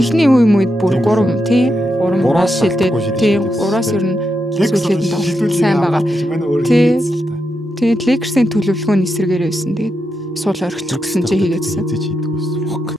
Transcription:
0, 0, Header, 1, 2, 480
1, 0, Start_track
1, 0, Key_signature, -6, "minor"
1, 0, Tempo, 500000
1, 12444, End_track
2, 0, Start_track
2, 0, Title_t, "Ambient pad"
2, 0, Program_c, 0, 92
2, 0, Note_on_c, 0, 46, 75
2, 0, Note_on_c, 0, 58, 71
2, 0, Note_on_c, 0, 65, 86
2, 0, Note_on_c, 0, 68, 76
2, 0, Note_on_c, 0, 73, 88
2, 1492, Note_on_c, 0, 51, 84
2, 1505, Note_off_c, 0, 46, 0
2, 2208, Note_on_c, 0, 66, 80
2, 3284, Note_off_c, 0, 68, 0
2, 6680, Note_on_c, 0, 63, 73
2, 7790, Note_off_c, 0, 58, 0
2, 7993, Note_on_c, 0, 70, 65
2, 8461, Note_off_c, 0, 73, 0
2, 12444, Note_off_c, 0, 51, 0
2, 12444, Note_off_c, 0, 63, 0
2, 12444, Note_off_c, 0, 65, 0
2, 12444, Note_off_c, 0, 66, 0
2, 12444, Note_off_c, 0, 70, 0
2, 12444, End_track
0, 0, End_of_file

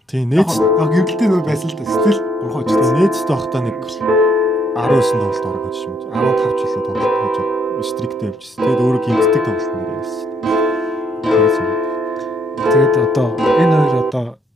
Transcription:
0, 0, Header, 1, 2, 480
1, 0, Start_track
1, 0, Tempo, 535714
1, 504, Time_signature, 4, 2, 24, 8
1, 12651, End_track
2, 0, Start_track
2, 0, Title_t, "Nylon-string guitar"
2, 0, Program_c, 0, 24
2, 467, Note_on_c, 0, 60, 89
2, 491, Note_on_c, 0, 64, 79
2, 513, Note_on_c, 0, 65, 74
2, 536, Note_on_c, 0, 69, 98
2, 1655, Note_off_c, 0, 60, 0
2, 1666, Note_on_c, 0, 60, 71
2, 1671, Note_off_c, 0, 64, 0
2, 1682, Note_off_c, 0, 65, 0
2, 1688, Note_on_c, 0, 64, 64
2, 1693, Note_off_c, 0, 69, 0
2, 1714, Note_on_c, 0, 65, 66
2, 1737, Note_on_c, 0, 69, 79
2, 2373, Note_off_c, 0, 60, 0
2, 2384, Note_on_c, 0, 60, 88
2, 2390, Note_off_c, 0, 64, 0
2, 2402, Note_off_c, 0, 65, 0
2, 2408, Note_on_c, 0, 64, 80
2, 2414, Note_off_c, 0, 69, 0
2, 2432, Note_on_c, 0, 65, 79
2, 2453, Note_on_c, 0, 69, 96
2, 3578, Note_off_c, 0, 60, 0
2, 3588, Note_on_c, 0, 60, 74
2, 3590, Note_off_c, 0, 64, 0
2, 3602, Note_off_c, 0, 65, 0
2, 3608, Note_on_c, 0, 64, 67
2, 3612, Note_off_c, 0, 69, 0
2, 3633, Note_on_c, 0, 65, 69
2, 3656, Note_on_c, 0, 69, 85
2, 4297, Note_off_c, 0, 60, 0
2, 4308, Note_on_c, 0, 60, 86
2, 4310, Note_off_c, 0, 64, 0
2, 4322, Note_off_c, 0, 65, 0
2, 4330, Note_on_c, 0, 64, 82
2, 4334, Note_off_c, 0, 69, 0
2, 4353, Note_on_c, 0, 67, 85
2, 4377, Note_on_c, 0, 71, 96
2, 5499, Note_off_c, 0, 60, 0
2, 5509, Note_on_c, 0, 60, 79
2, 5511, Note_off_c, 0, 64, 0
2, 5522, Note_off_c, 0, 67, 0
2, 5531, Note_on_c, 0, 64, 69
2, 5534, Note_off_c, 0, 71, 0
2, 5554, Note_on_c, 0, 67, 70
2, 5577, Note_on_c, 0, 71, 85
2, 6215, Note_off_c, 0, 60, 0
2, 6226, Note_on_c, 0, 60, 91
2, 6231, Note_off_c, 0, 64, 0
2, 6242, Note_off_c, 0, 67, 0
2, 6248, Note_on_c, 0, 64, 86
2, 6254, Note_off_c, 0, 71, 0
2, 6272, Note_on_c, 0, 67, 82
2, 6294, Note_on_c, 0, 71, 93
2, 7419, Note_off_c, 0, 60, 0
2, 7429, Note_off_c, 0, 64, 0
2, 7442, Note_off_c, 0, 67, 0
2, 7453, Note_off_c, 0, 71, 0
2, 7685, Note_on_c, 0, 60, 65
2, 7698, Note_on_c, 0, 64, 63
2, 7709, Note_on_c, 0, 67, 60
2, 7721, Note_on_c, 0, 71, 81
2, 8140, Note_off_c, 0, 60, 0
2, 8150, Note_on_c, 0, 60, 92
2, 8154, Note_off_c, 0, 64, 0
2, 8160, Note_off_c, 0, 67, 0
2, 8166, Note_off_c, 0, 71, 0
2, 8174, Note_on_c, 0, 64, 84
2, 8197, Note_on_c, 0, 65, 80
2, 8219, Note_on_c, 0, 69, 96
2, 9334, Note_off_c, 0, 60, 0
2, 9345, Note_on_c, 0, 60, 76
2, 9353, Note_off_c, 0, 64, 0
2, 9364, Note_off_c, 0, 65, 0
2, 9370, Note_on_c, 0, 64, 73
2, 9375, Note_off_c, 0, 69, 0
2, 9390, Note_on_c, 0, 65, 72
2, 9415, Note_on_c, 0, 69, 81
2, 10055, Note_off_c, 0, 60, 0
2, 10066, Note_on_c, 0, 60, 87
2, 10071, Note_off_c, 0, 64, 0
2, 10081, Note_off_c, 0, 65, 0
2, 10088, Note_on_c, 0, 64, 85
2, 10093, Note_off_c, 0, 69, 0
2, 10112, Note_on_c, 0, 65, 82
2, 10135, Note_on_c, 0, 69, 104
2, 11256, Note_off_c, 0, 60, 0
2, 11266, Note_on_c, 0, 60, 81
2, 11270, Note_off_c, 0, 64, 0
2, 11281, Note_off_c, 0, 65, 0
2, 11292, Note_on_c, 0, 64, 67
2, 11293, Note_off_c, 0, 69, 0
2, 11313, Note_on_c, 0, 65, 74
2, 11337, Note_on_c, 0, 69, 82
2, 11979, Note_off_c, 0, 60, 0
2, 11989, Note_on_c, 0, 60, 96
2, 11991, Note_off_c, 0, 64, 0
2, 12002, Note_off_c, 0, 65, 0
2, 12013, Note_on_c, 0, 64, 80
2, 12014, Note_off_c, 0, 69, 0
2, 12036, Note_on_c, 0, 67, 88
2, 12059, Note_on_c, 0, 71, 102
2, 12651, Note_off_c, 0, 60, 0
2, 12651, Note_off_c, 0, 64, 0
2, 12651, Note_off_c, 0, 67, 0
2, 12651, Note_off_c, 0, 71, 0
2, 12651, End_track
0, 0, End_of_file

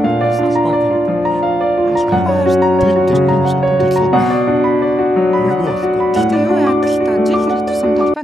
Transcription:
0, 0, Header, 1, 2, 480
1, 0, Start_track
1, 0, Tempo, 694444
1, 30, Time_signature, 3, 2, 24, 8
1, 1470, Tempo, 673401
1, 5757, End_track
2, 0, Start_track
2, 0, Title_t, "Grand piano"
2, 0, Program_c, 0, 0
2, 0, Control_c, 0, 64, 127
2, 27, Note_on_c, 0, 46, 61
2, 29, Note_on_c, 0, 77, 67
2, 43, Control_c, 0, 64, 0
2, 144, Note_on_c, 0, 74, 65
2, 147, Control_c, 0, 64, 127
2, 220, Note_off_c, 0, 77, 0
2, 267, Note_on_c, 0, 62, 55
2, 268, Note_on_c, 0, 65, 51
2, 339, Note_off_c, 0, 74, 0
2, 383, Note_on_c, 0, 82, 64
2, 462, Note_off_c, 0, 65, 0
2, 504, Note_on_c, 0, 74, 61
2, 580, Note_off_c, 0, 82, 0
2, 626, Note_on_c, 0, 65, 57
2, 655, Note_off_c, 0, 62, 0
2, 701, Note_off_c, 0, 74, 0
2, 744, Note_on_c, 0, 53, 65
2, 822, Note_off_c, 0, 65, 0
2, 865, Note_on_c, 0, 82, 63
2, 940, Note_off_c, 0, 53, 0
2, 986, Note_on_c, 0, 77, 59
2, 1059, Note_off_c, 0, 82, 0
2, 1111, Note_on_c, 0, 74, 62
2, 1180, Note_off_c, 0, 77, 0
2, 1227, Note_on_c, 0, 65, 59
2, 1302, Note_off_c, 0, 74, 0
2, 1350, Note_on_c, 0, 82, 57
2, 1420, Note_off_c, 0, 65, 0
2, 1441, Note_off_c, 0, 46, 0
2, 1465, Note_on_c, 0, 42, 69
2, 1467, Note_on_c, 0, 78, 66
2, 1470, Note_off_c, 0, 82, 0
2, 1481, Control_c, 0, 64, 0
2, 1581, Note_on_c, 0, 73, 57
2, 1587, Control_c, 0, 64, 127
2, 1664, Note_off_c, 0, 78, 0
2, 1704, Note_on_c, 0, 61, 60
2, 1706, Note_on_c, 0, 66, 67
2, 1780, Note_off_c, 0, 73, 0
2, 1821, Note_on_c, 0, 82, 75
2, 1902, Note_off_c, 0, 66, 0
2, 1941, Note_on_c, 0, 73, 57
2, 2019, Note_off_c, 0, 82, 0
2, 2063, Note_on_c, 0, 66, 62
2, 2092, Note_off_c, 0, 61, 0
2, 2138, Note_off_c, 0, 73, 0
2, 2182, Note_on_c, 0, 49, 61
2, 2258, Note_off_c, 0, 66, 0
2, 2295, Note_on_c, 0, 82, 60
2, 2378, Note_off_c, 0, 49, 0
2, 2414, Note_on_c, 0, 78, 58
2, 2494, Note_off_c, 0, 82, 0
2, 2539, Note_on_c, 0, 73, 64
2, 2614, Note_off_c, 0, 78, 0
2, 2659, Note_on_c, 0, 66, 60
2, 2738, Note_off_c, 0, 73, 0
2, 2775, Note_on_c, 0, 82, 58
2, 2858, Note_off_c, 0, 66, 0
2, 2881, Note_off_c, 0, 42, 0
2, 2897, Note_on_c, 0, 47, 75
2, 2898, Note_on_c, 0, 78, 69
2, 2904, Note_off_c, 0, 82, 0
2, 2923, Control_c, 0, 64, 0
2, 3020, Note_on_c, 0, 74, 63
2, 3034, Control_c, 0, 64, 127
2, 3098, Note_off_c, 0, 78, 0
2, 3142, Note_on_c, 0, 62, 58
2, 3142, Note_on_c, 0, 66, 58
2, 3220, Note_off_c, 0, 74, 0
2, 3261, Note_on_c, 0, 83, 65
2, 3342, Note_off_c, 0, 66, 0
2, 3388, Note_on_c, 0, 74, 59
2, 3463, Note_off_c, 0, 83, 0
2, 3508, Note_on_c, 0, 66, 60
2, 3537, Note_off_c, 0, 62, 0
2, 3587, Note_off_c, 0, 74, 0
2, 3632, Note_on_c, 0, 54, 71
2, 3706, Note_off_c, 0, 66, 0
2, 3755, Note_on_c, 0, 83, 62
2, 3826, Note_off_c, 0, 54, 0
2, 3877, Note_on_c, 0, 78, 56
2, 3944, Note_off_c, 0, 83, 0
2, 3993, Note_on_c, 0, 74, 62
2, 4062, Note_off_c, 0, 78, 0
2, 4109, Note_on_c, 0, 66, 60
2, 4179, Note_off_c, 0, 74, 0
2, 4232, Note_on_c, 0, 83, 56
2, 4296, Note_off_c, 0, 66, 0
2, 4307, Note_off_c, 0, 47, 0
2, 4345, Note_on_c, 0, 78, 74
2, 4346, Note_on_c, 0, 45, 67
2, 4347, Note_off_c, 0, 83, 0
2, 4355, Control_c, 0, 64, 0
2, 4464, Note_on_c, 0, 74, 61
2, 4490, Control_c, 0, 64, 127
2, 4535, Note_off_c, 0, 78, 0
2, 4581, Note_on_c, 0, 62, 56
2, 4584, Note_on_c, 0, 66, 54
2, 4655, Note_off_c, 0, 74, 0
2, 4705, Note_on_c, 0, 86, 66
2, 4775, Note_off_c, 0, 66, 0
2, 4818, Note_on_c, 0, 74, 59
2, 4897, Note_off_c, 0, 86, 0
2, 4947, Note_on_c, 0, 66, 59
2, 4967, Note_off_c, 0, 62, 0
2, 5014, Note_off_c, 0, 74, 0
2, 5066, Note_on_c, 0, 57, 56
2, 5139, Note_off_c, 0, 66, 0
2, 5182, Note_on_c, 0, 86, 62
2, 5259, Note_off_c, 0, 57, 0
2, 5298, Note_on_c, 0, 78, 59
2, 5378, Note_off_c, 0, 86, 0
2, 5425, Note_on_c, 0, 74, 59
2, 5496, Note_off_c, 0, 78, 0
2, 5538, Note_on_c, 0, 62, 54
2, 5538, Note_on_c, 0, 66, 51
2, 5620, Note_off_c, 0, 74, 0
2, 5659, Note_on_c, 0, 86, 57
2, 5738, Note_off_c, 0, 66, 0
2, 5757, Note_off_c, 0, 45, 0
2, 5757, Note_off_c, 0, 62, 0
2, 5757, Note_off_c, 0, 86, 0
2, 5757, End_track
0, 0, End_of_file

